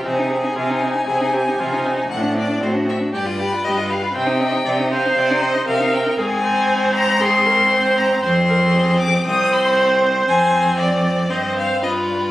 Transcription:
X:1
M:4/4
L:1/16
Q:1/4=117
K:Cm
V:1 name="Violin"
a16 | ^f2 d2 c2 =e2 d4 _e2 =f2 | g6 f2 d2 e2 f2 g2 | a6 b2 c'6 b2 |
c'6 d'2 e'2 c'2 z4 | a4 d4 e2 f2 e2 d2 |]
V:2 name="Viola"
E2 A2 F2 E2 A2 G2 F2 E2 | D4 ^F4 G2 =B6 | c2 e2 d2 c6 B4 | A2 c6 A2 B2 c4 |
c2 B2 A4 c8- | c4 d4 c4 =B4 |]
V:3 name="Violin"
C E C E C E C E C E C E C E C E | C D C D C D C D G F G F G F G F | C E C E C E C E C E C E C E C E | C8 C8 |
C8 C8 | C8 C4 F4 |]
V:4 name="Cello" clef=bass
C,4 C,4 C,4 C,4 | =A,,4 A,,4 G,,4 G,,4 | C,4 C,4 C,4 C,4 | A,,16 |
F,,8 C,,8 | F,,8 G,,4 G,,4 |]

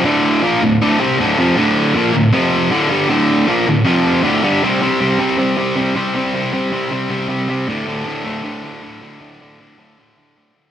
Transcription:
X:1
M:4/4
L:1/8
Q:1/4=157
K:Dm
V:1 name="Distorted electric guitar" clef=bass
[D,,A,,D,]2 [B,,F,B,] [D,,A,,] [D,,A,,D,] [C,G,C] [D,,A,,D,] [F,,C,F,] | [D,,A,,D,]2 [B,,F,B,] [D,,A,,] [F,,C,F,]2 [D,,A,,D,] [G,,D,G,] | [D,,A,,D,]2 [B,,F,B,] [D,,A,,] [F,,C,F,]2 [D,,A,,D,] [G,,D,G,] | [C,G,C] [C,G,C] [C,G,C] [C,G,C] [C,G,C] [C,G,C] [C,G,C] [C,G,C] |
[C,G,C] [C,G,C] [C,G,C] [C,G,C] [C,G,C] [C,G,C] [C,G,C] [C,G,C] | [D,,A,,D,] [D,,A,,D,] [D,,A,,D,] [D,,A,,D,] [D,,A,,D,] [D,,A,,D,] [D,,A,,D,] [D,,A,,D,] | [D,,A,,D,] [D,,A,,D,] [D,,A,,D,] [D,,A,,D,] [D,,A,,D,] [D,,A,,D,] [D,,A,,D,] [D,,A,,D,] |]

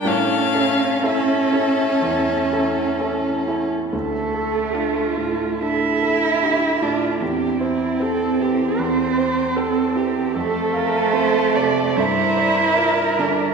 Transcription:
X:1
M:4/4
L:1/16
Q:1/4=74
K:Dm
V:1 name="Violin"
f4 e8- e2 z2 | z4 d4 z4 d4 | z4 c4 z4 c4 | c8 d8 |]
V:2 name="Viola"
^C4 C8- C3 z | A4 F4 A4 G2 F2 | G2 E2 A2 G2 c4 A2 G2 | A2 B2 c2 d2 c4 B4 |]
V:3 name="Violin"
A4 A8- A3 z | z4 F4 z4 F4 | z4 G4 z4 G4 | A8 B8 |]
V:4 name="Cello"
^C12- C2 z2 | A,8 E6 D2 | C16 | A,8 E6 D2 |]
V:5 name="Grand piano"
A,,2 [^CEA]2 [CEA]2 [CEA]2 E,,2 [CEA]2 [CEA]2 [CEA]2 | D,,2 A2 D2 A,,2 D2 A2 D2 A,,2 | E,,2 c2 C2 E,2 E,,2 c2 C2 E,2 | F,,2 f2 C2 C,2 G,,2 d2 F2 D,2 |]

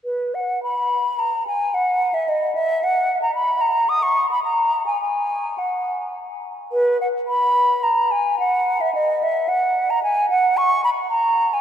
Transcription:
X:1
M:3/4
L:1/16
Q:1/4=109
K:B
V:1 name="Flute"
B2 f2 b4 a2 g2 | f3 e d2 e2 f3 a | b2 a2 d' c'2 b a3 g | g4 f4 z4 |
B2 f2 b4 a2 g2 | f3 e d2 e2 f3 a | [K:F#] g2 f2 c'2 b2 a3 g |]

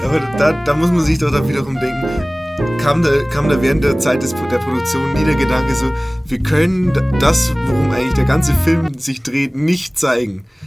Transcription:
X:1
M:3/4
L:1/8
Q:"Swing" 1/4=142
K:Bbmix
V:1 name="Trumpet"
G2 F3 z | z2 f2 e2 | c c4 z | z2 A2 B2 |
B4- B z | [K:Abmix] z2 d _c =c B | A B (3A G F E G |]
V:2 name="Grand piano"
z [A,DGce] z4 | [E,A,DGB] z2 [F,B,EAc] z2 | [F,B,EAc] z3 [G,CFBd]2 | [_G,_C=E=A_d] [F,B,_E_A=c]2 z3 |
[D,A,Gce]3 z3 | [K:Abmix] z3 [E,A,DGB] z2 | [G,CFBd] z4 z |]
V:3 name="Upright bass" clef=bass
B,,,4- (3B,,, C,, _C,, | F,,,4 F,,2 | B,,,4- B,,, =A,,, | F,,6 |
B,,,4- B,,, z | [K:Abmix] A,,, z C,,2 B,,,2 | A,,, z C,,2 F,,2 |]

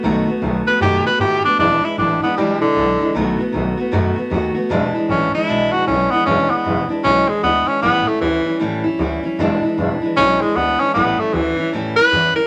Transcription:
X:1
M:4/4
L:1/8
Q:"Swing" 1/4=154
K:Emix
V:1 name="Tenor saxophone"
z3 B =G B G D | D E D B, =G, D,3 | z8 | z2 C E2 F C B, |
C B,2 z C G, B, C | B, A, E,2 z4 | z4 C G, B, C | B, A, E,2 z B2 ^A |]
V:2 name="Steel-string acoustic guitar"
[B,,^D,A,B,F] [A,B,F] [D,A,B,F] [A,B,F] [B,,D,A,B,F] [A,B,F] [D,A,B,F] [A,B,F] | [E,,B,,E,G,DE] [E,G,DE] [E,G,DE] [E,G,DE] [E,,B,,E,G,DE] [E,G,DE] [E,G,DE] [E,G,DE] | [B,,^D,A,B,F] [A,B,F] [D,A,B,F] [A,B,F] [B,,D,A,B,F] [A,B,F] [D,A,B,F] [A,B,F] | [E,,B,,E,G,DE] [E,G,DE] [E,G,DE] [E,G,DE] [E,,B,,E,G,DE] [E,G,DE] [E,G,DE] [E,G,DE] |
[E,,B,,E,G,DE] [E,G,DE] [E,G,DE] [E,G,DE] [E,,B,,E,G,DE] [E,G,DE] [E,G,DE] [E,G,DE] | [A,,E,=G,CE] [G,CE] [E,G,CE] [G,CE] [A,,E,G,CE] [G,CE] [E,G,CE] [G,CE] | [E,,B,,E,G,DE] [E,G,DE] [E,G,DE] [E,G,DE] [E,,B,,E,G,DE] [E,G,DE] [E,G,DE] [E,G,DE] | [A,,E,=G,CE] [G,CE] [E,G,CE] [G,CE] [A,,E,G,CE] [G,CE] [E,G,CE] [G,CE] |]
V:3 name="Upright bass" clef=bass
B,,, z B,,, z F,, z A,, z | E,,, z A,,, z B,,, B,,, B,,, z | B,,, z B,,, z F,, z ^D,, z | E,,, z A,,, z B,,, B,,, B,,, z |
E,,, z E,,, z B,,, z D,, z | A,,, z D,, z E,, E,, D,, z | E,,, z E,,, z B,,, z D,, z | A,,, z D,, z E,, E,, E,, z |]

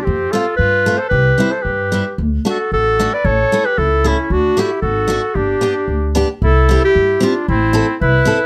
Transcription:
X:1
M:2/4
L:1/16
Q:"Swing" 1/4=114
K:G
V:1 name="Clarinet"
G2 A2 B3 c | B3 c B4 | z2 A2 A3 d | ^c3 B A2 E2 |
F2 G2 A4 | G6 z2 | [K:C] A3 G3 F2 | E4 B4 |]
V:2 name="Trumpet"
C2 =F2 F3 A | G3 A G4 | z2 F2 F3 B | A3 G E2 ^C2 |
D2 E2 F4 | D6 z2 | [K:C] E3 E3 D2 | C4 E4 |]
V:3 name="Steel-string acoustic guitar"
z2 [A,C=F]2 z2 [A,CF]2 | z2 [G,CE]2 z2 [G,CE]2 | z2 [A,DF]2 z2 [A,DF]2 | z2 [A,^CE]2 z2 [A,CE]2 |
z2 [A,DF]2 z2 [A,DF]2 | z2 [B,DG]2 z2 [B,DG]2 | [K:C] z2 [CEG]2 z2 [CEG]2 | z2 [CEA]2 z2 [CEA]2 |]
V:4 name="Upright bass" clef=bass
=F,,2 z2 G,,4 | C,,2 z2 G,,4 | D,,2 z2 A,,,4 | A,,,2 z2 ^C,,4 |
D,,2 z2 _A,,,4 | G,,,2 z2 D,,4 | [K:C] C,,4 G,,2 z2 | A,,,4 C,,2 z2 |]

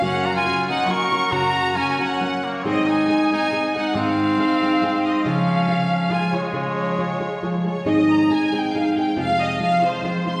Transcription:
X:1
M:3/4
L:1/16
Q:1/4=138
K:Db
V:1 name="Violin section"
g2 b a3 g2 d'4 | b4 a2 g4 d2 | e2 a4 a4 g2 | f8- f2 e2 |
f8 a2 d2- | d8- d2 d2 | [K:Ab] e2 b2 a2 g2 f2 g2 | f2 e2 f2 c4 c'2 |]
V:2 name="Trumpet"
D2 G F3 E2 B4 | G4 D2 D4 B,2 | C2 E4 E4 E2 | C8- C2 C2 |
D8 F2 A,2- | A,8- A,2 z2 | [K:Ab] z12 | z12 |]
V:3 name="Nylon-string guitar"
[G,,D,G,B,DG]4 [G,B,DG]2 [G,B,DG]2 [G,B,DG]2 [G,B,DG]2 | [G,,D,G,B,DG]4 [G,B,DG]2 [G,B,DG]2 [G,B,DG]4 | [A,,E,A,CEA]4 [A,CEA]2 [A,CEA]2 [A,CEA]2 [A,CEA]2 | [A,,E,A,CEA]4 [A,CEA]2 [A,CEA]2 [A,CEA]4 |
[D,F,A,FA]4 [F,A,FA]4 [F,A,FA]2 [A,FA]2 | [D,F,A,FA]4 [F,A,FA]2 [A,FA]2 [F,A,FA]2 [A,FA]2 | [K:Ab] [A,,E,A,CEA]4 [A,CEA]2 [A,CEA]2 [A,CEA]2 [A,CEA]2 | [F,,C,F,A,CF]4 [F,A,CF]2 [F,A,CF]2 [F,A,CF]2 [F,A,CF]2 |]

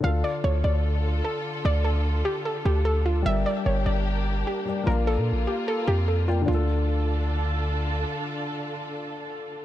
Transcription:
X:1
M:4/4
L:1/16
Q:1/4=149
K:Dm
V:1 name="Synth pluck"
f2 d2 ^c2 d6 A4 | d2 A4 G2 A2 G2 A2 F2 | e2 d2 ^c2 d6 G4 | B2 A4 G2 A2 G2 A2 F2 |
F12 z4 | z16 |]
V:2 name="Grand piano"
[D,DFA]16- | [D,DFA]16 | [G,GBd]12- [G,GBd]2 [G,GBd]2 | [B,Fdf]12- [B,Fdf]2 [B,Bdg]2 |
[D,DFA]16- | [D,DFA]16 |]
V:3 name="String section"
[D,DFA]16- | [D,DFA]16 | [B,G]16 | [B,F]16 |
[D,DFA]16- | [D,DFA]16 |]
V:4 name="808-style bass" clef=bass
D,,2 z2 D,,2 D,,6 z4 | D,,6 z4 D,,6 | G,,,2 z2 G,,,2 G,,,6 z4 | B,,,3 B,,3/2 B,,,3/2 z4 F,,6 |
D,,16 | z16 |]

